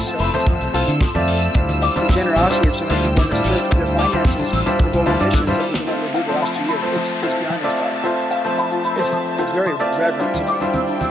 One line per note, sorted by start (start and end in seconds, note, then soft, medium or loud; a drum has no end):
0.00 0.31 F3 medium
0.00 0.31 A3 medium
0.00 0.31 C4 medium
0.00 1.51 A4 medium
0.00 0.31 C5 medium
0.00 5.84 E6 medium
0.07 0.14 F4 medium
0.07 closed hi-hat soft
0.07 shaker soft
0.19 0.28 F1 loud
0.19 0.27 E4 medium
0.19 open hi-hat loud
0.19 shaker medium
0.34 0.71 F3 medium
0.34 0.71 A3 medium
0.34 0.71 C4 medium
0.34 0.71 C5 medium
0.34 closed hi-hat medium
0.34 muted conga medium
0.34 low conga medium
0.34 shaker medium
0.46 0.55 F2 loud
0.46 0.51 F3 medium
0.46 kick loud
0.46 closed hi-hat medium
0.46 high conga medium
0.46 shaker medium
0.61 0.69 C2 medium
0.61 closed hi-hat medium
0.61 muted conga soft
0.61 shaker soft
0.73 0.82 C2 medium
0.73 0.89 A3 medium
0.73 0.89 C4 medium
0.73 0.89 E4 medium
0.73 0.81 F4 loud
0.73 0.89 F4 medium
0.73 0.90 C5 medium
0.73 open hi-hat loud
0.73 shaker loud
0.88 1.04 D3 loud
0.88 closed hi-hat medium
0.88 shaker medium
1.01 1.08 F3 loud
1.01 kick loud
1.01 snare loud
1.01 closed hi-hat loud
1.01 muted conga medium
1.01 shaker medium
1.14 1.47 F2 medium
1.14 1.52 A3 medium
1.14 1.52 C4 medium
1.14 1.52 F4 medium
1.14 1.52 D5 medium
1.14 1.52 E5 medium
1.14 closed hi-hat medium
1.14 high conga medium
1.14 low conga medium
1.14 shaker soft
1.28 open hi-hat loud
1.28 muted conga medium
1.28 shaker medium
1.41 closed hi-hat medium
1.41 shaker soft
1.54 1.87 D2 medium
1.54 1.93 G3 medium
1.54 1.93 D4 medium
1.54 1.59 D4 medium
1.54 1.93 E4 medium
1.54 1.93 F4 medium
1.54 5.83 C5 medium
1.54 1.93 C5 medium
1.54 5.83 G5 medium
1.54 kick loud
1.54 closed hi-hat medium
1.54 shaker medium
1.69 closed hi-hat medium
1.69 muted conga medium
1.69 shaker soft
1.82 1.93 D5 medium
1.82 open hi-hat loud
1.82 shaker medium
1.96 2.47 G3 medium
1.96 2.47 D4 medium
1.96 2.47 E4 medium
1.96 2.47 F4 medium
1.96 2.47 C5 medium
1.96 muted fingered electric bass stroke soft
1.96 closed hi-hat medium
1.96 muted conga medium
1.96 high conga medium
1.96 shaker soft
2.08 2.18 F2 medium
2.08 2.13 C4 medium
2.08 kick medium
2.08 snare loud
2.08 closed hi-hat medium
2.08 shaker medium
2.23 2.30 D4 medium
2.23 closed hi-hat soft
2.23 shaker soft
2.36 2.44 A1 loud
2.36 2.43 C4 medium
2.36 open hi-hat loud
2.36 muted conga medium
2.36 shaker medium
2.50 2.87 G3 medium
2.50 2.87 D4 medium
2.50 2.87 E4 medium
2.50 2.87 F4 medium
2.50 2.87 C5 loud
2.50 closed hi-hat medium
2.50 low conga medium
2.50 shaker medium
2.63 2.67 D3 medium
2.63 kick loud
2.63 closed hi-hat medium
2.63 muted conga medium
2.63 high conga medium
2.63 shaker medium
2.77 closed hi-hat medium
2.77 shaker soft
2.90 3.22 D2 medium
2.90 3.05 G3 medium
2.90 2.97 D4 loud
2.90 3.06 D4 medium
2.90 3.06 E4 medium
2.90 3.06 F4 medium
2.90 3.06 C5 medium
2.90 open hi-hat loud
2.90 shaker medium
3.04 closed hi-hat medium
3.04 muted conga medium
3.04 shaker soft
3.16 3.24 D3 loud
3.16 kick loud
3.16 snare loud
3.16 closed hi-hat loud
3.16 shaker medium
3.31 3.39 A2 medium
3.31 3.68 G3 medium
3.31 3.68 D4 medium
3.31 3.68 E4 medium
3.31 3.68 F4 medium
3.31 3.68 D5 medium
3.31 closed hi-hat medium
3.31 muted conga soft
3.31 high conga medium
3.31 shaker soft
3.44 3.53 A1 medium
3.44 open hi-hat loud
3.44 shaker medium
3.58 closed hi-hat medium
3.58 shaker soft
3.71 4.04 D2 medium
3.71 4.09 G3 medium
3.71 4.09 D4 medium
3.71 3.76 D4 medium
3.71 4.09 E4 medium
3.71 4.09 F4 medium
3.71 4.09 C5 medium
3.71 kick loud
3.71 closed hi-hat loud
3.71 muted conga medium
3.71 shaker medium
3.85 closed hi-hat medium
3.85 shaker soft
3.98 4.09 D5 medium
3.98 open hi-hat loud
3.98 muted conga soft
3.98 shaker loud
4.12 4.63 G3 medium
4.12 4.63 D4 medium
4.12 4.63 E4 medium
4.12 4.63 F4 medium
4.12 4.63 C5 loud
4.12 muted fingered electric bass stroke soft
4.12 closed hi-hat medium
4.12 high conga medium
4.12 shaker soft
4.25 4.33 F2 medium
4.25 4.29 C4 medium
4.25 kick loud
4.25 snare loud
4.25 closed hi-hat loud
4.25 shaker medium
4.39 4.46 D4 medium
4.39 closed hi-hat medium
4.39 muted conga medium
4.39 shaker soft
4.52 4.61 A1 loud
4.52 4.59 C4 medium
4.52 open hi-hat medium
4.52 shaker medium
4.66 5.03 G3 medium
4.66 5.03 D4 medium
4.66 5.03 E4 medium
4.66 5.04 F4 medium
4.66 5.04 C5 loud
4.66 closed hi-hat medium
4.66 muted conga soft
4.66 low conga medium
4.66 shaker medium
4.79 4.84 D3 medium
4.79 kick loud
4.79 closed hi-hat loud
4.79 high conga medium
4.79 shaker medium
4.93 5.01 C2 loud
4.93 closed hi-hat medium
4.93 low conga medium
4.93 shaker soft
5.06 5.15 D2 medium
5.06 5.17 G3 medium
5.06 5.17 D4 medium
5.06 5.13 D4 loud
5.06 5.17 E4 medium
5.06 5.17 F4 medium
5.06 5.17 C5 medium
5.06 open hi-hat loud
5.06 muted conga medium
5.06 shaker medium
5.20 5.52 G2 loud
5.20 5.35 G3 medium
5.20 5.35 D4 medium
5.20 5.35 E4 medium
5.20 5.35 F4 medium
5.20 5.35 D5 medium
5.20 closed hi-hat medium
5.20 shaker medium
5.33 5.40 D3 loud
5.33 kick loud
5.33 snare loud
5.33 closed hi-hat loud
5.33 muted conga medium
5.33 shaker medium
5.47 5.62 G3 loud
5.47 5.62 D4 medium
5.47 5.62 E4 medium
5.47 5.62 F4 medium
5.47 5.62 C5 loud
5.47 closed hi-hat medium
5.47 high conga medium
5.47 low conga medium
5.47 shaker soft
5.60 open hi-hat loud
5.60 shaker medium
5.74 snare medium
5.74 closed hi-hat medium
5.74 muted conga medium
5.74 shaker soft
5.87 6.25 A3 medium
5.87 6.25 C4 medium
5.87 5.92 F4 medium
5.87 6.26 F4 medium
5.87 6.26 C5 medium
5.87 6.25 E5 medium
5.87 11.10 E5 medium
5.87 10.16 A5 medium
5.87 downlifter medium
5.87 shaker soft
6.02 shaker soft
6.14 6.25 F5 medium
6.14 shaker medium
6.28 6.79 F3 medium
6.28 6.79 A3 medium
6.28 6.79 C4 medium
6.28 6.79 C5 medium
6.28 shaker soft
6.41 6.46 E4 medium
6.41 shaker medium
6.56 6.62 F4 medium
6.56 shaker soft
6.68 6.76 E4 medium
6.68 shaker medium
6.82 7.20 F3 medium
6.82 7.19 A3 medium
6.82 7.20 C4 medium
6.82 7.20 C5 medium
6.82 shaker soft
6.95 7.00 F3 medium
6.95 shaker soft
7.10 shaker soft
7.22 7.38 A3 medium
7.22 7.38 C4 medium
7.22 7.38 E4 medium
7.22 7.30 F4 medium
7.22 7.38 F4 medium
7.22 7.38 C5 medium
7.22 shaker medium
7.37 shaker soft
7.49 7.57 F3 medium
7.49 shaker medium
7.63 8.00 A3 medium
7.63 8.01 C4 medium
7.63 8.01 F4 medium
7.63 8.01 D5 medium
7.63 8.01 E5 medium
7.63 shaker soft
7.77 shaker medium
7.91 shaker soft
8.03 8.41 A3 medium
8.03 8.42 C4 medium
8.03 8.08 F4 medium
8.03 8.42 F4 medium
8.03 8.42 C5 medium
8.03 8.42 E5 medium
8.03 shaker soft
8.19 shaker soft
8.30 8.41 F5 medium
8.30 shaker medium
8.45 8.96 F3 medium
8.45 8.95 A3 medium
8.45 8.95 C4 medium
8.45 8.96 C5 medium
8.45 shaker soft
8.58 8.62 E4 medium
8.58 shaker medium
8.71 8.78 F4 medium
8.71 shaker soft
8.84 8.92 E4 medium
8.84 shaker medium
8.99 9.36 F3 medium
8.99 9.36 A3 medium
8.99 9.36 C4 medium
8.99 9.36 C5 medium
8.99 shaker soft
9.11 9.16 F3 medium
9.11 shaker medium
9.26 shaker soft
9.38 9.54 A3 medium
9.38 9.54 C4 medium
9.38 9.54 E4 medium
9.38 9.46 F4 medium
9.38 9.54 F4 medium
9.38 9.54 C5 medium
9.38 shaker medium
9.53 shaker soft
9.66 9.73 F3 medium
9.66 shaker medium
9.80 10.17 A3 medium
9.80 10.17 C4 medium
9.80 10.17 F4 medium
9.80 10.17 D5 medium
9.80 10.17 E5 medium
9.80 shaker soft
9.92 shaker medium
10.07 shaker soft
10.19 10.57 G3 medium
10.19 10.58 D4 medium
10.19 10.24 D4 medium
10.19 10.58 E4 medium
10.19 10.58 F4 medium
10.19 11.10 C5 medium
10.19 10.58 C5 medium
10.19 11.10 D5 medium
10.19 11.10 G5 medium
10.19 shaker medium
10.19 maracas soft
10.34 muted conga medium
10.34 high conga medium
10.34 shaker soft
10.46 10.58 D5 medium
10.46 maracas medium
10.46 shaker medium
10.60 11.10 G3 medium
10.60 11.10 D4 medium
10.60 11.10 E4 medium
10.60 11.10 F4 medium
10.60 11.10 C5 medium
10.60 muted conga soft
10.60 maracas soft
10.60 shaker soft
10.73 10.78 C4 medium
10.73 high conga medium
10.73 maracas soft
10.73 shaker medium
10.88 10.95 D4 medium
10.88 shaker soft
10.88 maracas soft
11.01 11.08 C4 medium
11.01 muted conga medium
11.01 high conga medium
11.01 maracas medium
11.01 shaker medium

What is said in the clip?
so inspiring. The generosity of so many people in this church with their finances for global missions that we've been able to do the last two years, it's, it's beyond inspiring. It's, it's very reverent to me.